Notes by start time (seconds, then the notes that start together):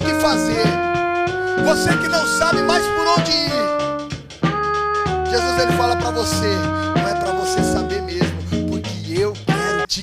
Already playing: G#4 C#5
0.00 F#1 D#4, kick, closed hi-hat
0.20 closed hi-hat
0.31 F3 A#3 D#4 G#4 C#5, closed hi-hat
0.52 F4, kick, closed hi-hat
0.62 F1, snare
0.83 closed hi-hat
0.94 kick, closed hi-hat
1.15 closed hi-hat
1.27 G#1 F#4, kick, closed hi-hat
1.47 closed hi-hat
1.57 F#3 A#3 D#4 G#4 C#5, kick, closed hi-hat
1.77 A1, closed hi-hat
1.89 A1 A#4, snare
2.10 closed hi-hat
2.20 closed hi-hat
2.41 closed hi-hat
2.52 A#1 A#3 D4 F#4 G#4 C#5, kick, closed hi-hat
2.72 closed hi-hat
2.85 closed hi-hat
3.06 closed hi-hat
3.16 G#1 E4, snare
3.36 closed hi-hat
3.47 D4, kick, closed hi-hat
3.68 closed hi-hat
3.79 C#2, closed hi-hat
3.99 closed hi-hat
4.10 kick, closed hi-hat
4.30 D2, closed hi-hat
4.42 D2 G#4, snare
4.63 closed hi-hat
4.74 closed hi-hat
4.94 closed hi-hat
5.06 D#2 F#4, kick, closed hi-hat
5.25 closed hi-hat
5.37 F4, closed hi-hat
5.57 kick, closed hi-hat
5.68 F2, snare
5.89 closed hi-hat
6.00 D#4, kick, closed hi-hat
6.20 closed hi-hat
6.32 F#2, kick, closed hi-hat
6.52 closed hi-hat
6.63 kick, closed hi-hat
6.82 closed hi-hat
6.95 D2 F4, snare
7.15 closed hi-hat
7.25 F#4, closed hi-hat
7.46 closed hi-hat
7.57 D#2 F3 A#3 D#4 G#4 C#5, kick, closed hi-hat
7.77 closed hi-hat
7.90 closed hi-hat
8.10 closed hi-hat
8.21 F2, snare
8.40 closed hi-hat
8.51 F3 A#3 D#4 G#4 D#5, kick, closed hi-hat
8.72 closed hi-hat
8.84 G#2, closed hi-hat
9.04 closed hi-hat
9.15 kick, closed hi-hat
9.35 closed hi-hat
9.47 D2 G#4, snare
9.67 A#4 D#5, closed hi-hat
9.79 C#5 F#5, closed hi-hat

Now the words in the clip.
que fazer, você que não sabe mais por onde ir. Jesus ele fala para você, não é para você saber mesmo, porque eu quero te